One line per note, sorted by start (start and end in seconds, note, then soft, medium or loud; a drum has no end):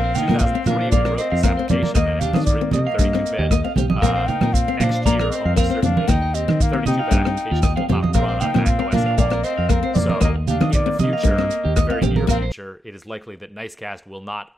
0.00 0.14 A#1 medium
0.00 0.12 A#3 medium
0.00 0.19 C4 medium
0.00 0.11 C5 medium
0.00 0.17 F5 loud
0.15 0.42 D#4 medium
0.15 0.24 F5 medium
0.15 0.40 G5 loud
0.15 closed hi-hat soft
0.15 low conga medium
0.15 maracas medium
0.28 0.53 A#2 medium
0.28 0.51 A#3 medium
0.28 0.37 A#4 medium
0.28 cross-stick medium
0.28 high conga medium
0.39 0.65 F5 medium
0.39 kick medium
0.39 maracas medium
0.45 0.67 C4 medium
0.55 0.76 C4 medium
0.55 0.63 F5 medium
0.66 0.91 A#2 medium
0.66 0.92 D4 medium
0.66 0.76 A#4 medium
0.66 0.91 F5 medium
0.66 cross-stick medium
0.66 closed hi-hat soft
0.66 high conga medium
0.66 low conga medium
0.66 maracas medium
0.81 0.88 C5 medium
0.91 1.16 A#1 medium
0.91 1.04 A#3 medium
0.91 1.18 A#3 medium
0.91 1.16 D5 medium
0.91 1.01 F5 medium
0.91 kick medium
0.91 maracas medium
1.05 1.27 C4 medium
1.05 1.14 A#4 medium
1.05 cross-stick medium
1.18 1.46 C4 medium
1.18 1.27 C5 medium
1.18 1.45 D#5 medium
1.18 closed hi-hat medium
1.18 maracas medium
1.32 1.56 F2 medium
1.32 1.39 F5 medium
1.43 1.56 A#3 medium
1.43 1.70 C4 medium
1.43 1.52 A#4 medium
1.43 1.68 F5 medium
1.43 kick medium
1.43 cross-stick medium
1.43 maracas medium
1.57 1.69 C4 medium
1.57 1.65 C5 medium
1.69 1.82 F2 medium
1.69 1.95 A#3 medium
1.69 1.91 C4 medium
1.69 1.93 D5 medium
1.69 closed hi-hat soft
1.69 high conga medium
1.69 low conga medium
1.69 maracas medium
1.83 1.91 A#4 medium
1.83 high conga medium
1.95 2.32 D#2 medium
1.95 2.24 A#3 medium
1.95 2.17 A#3 loud
1.95 2.21 D#5 loud
1.95 2.04 D#5 medium
1.95 kick medium
1.95 cross-stick medium
1.95 maracas medium
2.20 2.48 D4 medium
2.20 2.30 G4 medium
2.20 2.44 F5 medium
2.20 closed hi-hat medium
2.20 low conga medium
2.20 maracas medium
2.33 2.70 D#3 medium
2.33 2.57 C4 medium
2.33 2.42 D#5 medium
2.33 cross-stick medium
2.33 high conga medium
2.45 2.72 A#3 medium
2.45 2.70 D5 medium
2.45 kick medium
2.45 maracas medium
2.61 2.82 C4 medium
2.71 2.86 C3 medium
2.71 3.72 D#5 medium
2.71 2.82 D#5 medium
2.71 closed hi-hat soft
2.71 high conga medium
2.71 low conga medium
2.71 maracas medium
2.76 3.74 A#3 medium
2.87 2.94 F5 medium
2.99 3.23 G2 medium
2.99 3.11 A#3 medium
2.99 kick medium
2.99 maracas loud
3.13 3.35 C4 medium
3.13 cross-stick medium
3.26 closed hi-hat soft
3.26 maracas medium
3.39 3.62 D#2 medium
3.39 3.46 G4 medium
3.51 3.63 A#3 medium
3.51 3.59 D#5 medium
3.51 kick medium
3.51 cross-stick medium
3.51 maracas medium
3.64 3.74 C4 medium
3.64 3.72 F5 medium
3.76 4.00 B1 medium
3.76 3.98 C4 medium
3.76 3.85 G4 medium
3.76 closed hi-hat soft
3.76 high conga medium
3.76 low conga medium
3.76 maracas medium
3.90 3.98 D#5 medium
3.90 high conga medium
4.01 4.26 A#1 medium
4.01 4.24 A#3 medium
4.01 4.31 C4 medium
4.01 4.11 A#4 medium
4.01 4.28 F5 loud
4.01 kick medium
4.01 cross-stick medium
4.01 maracas loud
4.16 4.23 C5 medium
4.27 4.55 D#4 medium
4.27 4.37 F5 medium
4.27 4.55 G5 medium
4.27 closed hi-hat medium
4.27 low conga medium
4.41 4.66 A#2 medium
4.41 4.64 C4 medium
4.41 4.50 A#4 medium
4.41 cross-stick medium
4.41 high conga medium
4.53 4.80 C4 medium
4.53 4.79 F5 medium
4.53 kick medium
4.53 maracas loud
4.68 4.89 C4 medium
4.68 4.76 F5 medium
4.79 5.03 A#2 medium
4.79 5.05 D4 medium
4.79 4.89 C5 medium
4.79 5.03 F5 medium
4.79 cross-stick medium
4.79 closed hi-hat soft
4.79 high conga medium
4.79 low conga medium
4.79 maracas medium
4.94 5.02 C5 medium
5.04 5.30 A#1 loud
5.04 5.34 A#3 medium
5.04 5.17 A#3 medium
5.04 5.32 D5 medium
5.04 5.14 A#5 medium
5.04 kick medium
5.04 maracas loud
5.19 5.41 C4 medium
5.19 5.28 A#4 medium
5.19 cross-stick medium
5.30 5.58 C4 medium
5.30 5.41 C5 medium
5.30 5.56 D#5 medium
5.30 closed hi-hat soft
5.30 maracas medium
5.45 5.69 F2 medium
5.45 5.53 F5 medium
5.56 5.68 A#3 medium
5.56 5.82 C4 medium
5.56 5.66 A#4 medium
5.56 5.81 F5 medium
5.56 kick medium
5.56 cross-stick medium
5.56 maracas loud
5.70 5.80 C4 medium
5.70 5.79 C5 medium
5.82 5.96 F2 medium
5.82 6.04 C4 medium
5.82 6.11 D4 medium
5.82 6.09 F5 medium
5.82 closed hi-hat medium
5.82 high conga medium
5.82 low conga medium
5.82 maracas medium
5.97 6.05 A#4 medium
5.97 high conga medium
6.08 6.45 D#2 medium
6.08 6.29 A#3 medium
6.08 6.37 D#4 medium
6.08 6.17 D#5 medium
6.08 6.36 G5 loud
6.08 kick medium
6.08 cross-stick medium
6.08 low conga medium
6.08 maracas loud
6.22 6.30 D#5 medium
6.34 6.64 C4 medium
6.34 6.43 G4 medium
6.34 6.64 D#5 medium
6.34 closed hi-hat medium
6.34 maracas medium
6.48 6.84 D#3 medium
6.48 muted nylon-string guitar stroke medium
6.48 cross-stick medium
6.48 high conga medium
6.60 6.86 A#3 medium
6.60 6.87 F5 medium
6.60 kick medium
6.60 maracas loud
6.73 6.95 C4 medium
6.86 6.99 C3 medium
6.86 7.86 D#4 medium
6.86 6.95 D#5 medium
6.86 7.86 G5 medium
6.86 closed hi-hat soft
6.86 low conga medium
6.86 maracas medium
6.99 7.07 F5 medium
7.11 7.36 G2 medium
7.11 7.23 A#3 medium
7.11 kick medium
7.11 maracas loud
7.25 7.47 C4 medium
7.25 cross-stick medium
7.37 closed hi-hat soft
7.37 maracas medium
7.51 7.75 D#2 medium
7.51 7.59 F4 medium
7.62 7.75 A#3 medium
7.62 7.72 D#5 medium
7.62 kick medium
7.62 cross-stick medium
7.62 maracas medium
7.76 7.87 C4 medium
7.76 7.84 F5 medium
7.76 high conga soft
7.89 8.14 F2 medium
7.89 8.11 C4 medium
7.89 7.99 G4 medium
7.89 closed hi-hat soft
7.89 high conga medium
7.89 low conga medium
8.03 8.11 D#5 medium
8.03 high conga medium
8.13 8.39 A#1 medium
8.13 8.37 A#3 medium
8.13 8.43 C4 medium
8.13 8.24 A#4 medium
8.13 8.42 F5 loud
8.13 kick medium
8.13 cross-stick medium
8.13 maracas medium
8.29 8.36 C5 medium
8.41 8.67 D#4 medium
8.41 8.50 F5 medium
8.41 8.65 G5 loud
8.41 closed hi-hat soft
8.41 low conga medium
8.41 maracas medium
8.54 8.79 A#2 medium
8.54 8.76 C4 medium
8.54 8.63 A#4 medium
8.54 cross-stick medium
8.54 high conga medium
8.65 8.92 C4 medium
8.65 8.90 F5 medium
8.65 kick medium
8.65 maracas medium
8.79 9.01 C4 medium
8.79 8.88 F5 medium
8.91 9.17 A#2 loud
8.91 9.22 D4 medium
8.91 9.01 A#4 medium
8.91 9.20 F5 medium
8.91 cross-stick medium
8.91 closed hi-hat soft
8.91 high conga medium
8.91 low conga medium
8.91 maracas medium
9.06 9.14 F5 medium
9.18 9.42 A#1 loud
9.18 9.30 A#3 medium
9.18 9.46 A#3 medium
9.18 9.45 D5 medium
9.18 9.27 F5 medium
9.18 kick medium
9.18 maracas medium
9.30 9.52 C4 medium
9.30 9.40 A#4 medium
9.30 cross-stick medium
9.43 9.72 C4 medium
9.43 9.53 C5 medium
9.43 9.71 D#5 medium
9.43 closed hi-hat soft
9.43 maracas medium
9.58 9.82 F2 medium
9.58 9.66 F5 medium
9.69 9.81 A#3 medium
9.69 10.00 C4 medium
9.69 9.79 A#4 medium
9.69 9.96 F5 medium
9.69 kick medium
9.69 cross-stick medium
9.69 maracas medium
9.83 9.93 C4 medium
9.83 9.92 C5 medium
9.94 10.08 F2 medium
9.94 10.17 C4 medium
9.94 10.21 D5 medium
9.94 closed hi-hat soft
9.94 high conga medium
9.94 low conga medium
9.94 maracas medium
9.99 10.23 A#3 medium
10.09 10.17 A#4 medium
10.09 high conga medium
10.21 10.59 D#2 medium
10.21 10.42 A#3 medium
10.21 10.36 A#3 medium
10.21 10.30 D#5 medium
10.21 10.28 D#5 medium
10.21 kick medium
10.21 cross-stick medium
10.21 maracas medium
10.36 muted clean electric guitar stroke medium
10.47 10.73 D4 medium
10.47 10.57 G4 medium
10.47 10.72 F5 medium
10.47 closed hi-hat medium
10.47 low conga medium
10.47 maracas medium
10.61 10.97 D#3 medium
10.61 10.82 C4 medium
10.61 10.69 D#5 medium
10.61 cross-stick medium
10.61 high conga medium
10.73 10.98 D5 medium
10.73 kick medium
10.73 maracas medium
10.77 11.00 A#3 medium
10.86 11.08 C4 medium
10.99 11.13 C3 medium
10.99 11.08 D#5 medium
10.99 12.00 D#5 medium
10.99 closed hi-hat soft
10.99 high conga medium
10.99 maracas medium
11.04 12.01 A#3 medium
11.13 11.21 F5 medium
11.23 11.49 G2 medium
11.23 11.36 A#3 medium
11.23 kick loud
11.23 maracas medium
11.38 11.60 C4 medium
11.38 cross-stick medium
11.51 closed hi-hat medium
11.51 maracas medium
11.65 11.89 D#2 medium
11.65 11.73 G4 medium
11.76 11.88 A#3 medium
11.76 11.86 D#5 medium
11.76 kick medium
11.76 cross-stick medium
11.76 maracas loud
11.90 12.00 C4 medium
11.90 11.99 F5 medium
12.02 12.27 A#1 loud
12.02 12.24 C4 medium
12.02 12.12 G4 medium
12.02 closed hi-hat medium
12.02 high conga medium
12.02 low conga medium
12.02 maracas medium
12.16 12.24 A#4 medium
12.16 high conga medium
12.27 12.52 A#1 medium
12.27 12.49 A#3 medium
12.27 12.38 A#4 loud
12.27 12.36 F5 loud
12.27 kick medium
12.27 cross-stick medium
12.27 maracas medium
12.32 12.43 C4 medium
12.42 12.50 C5 medium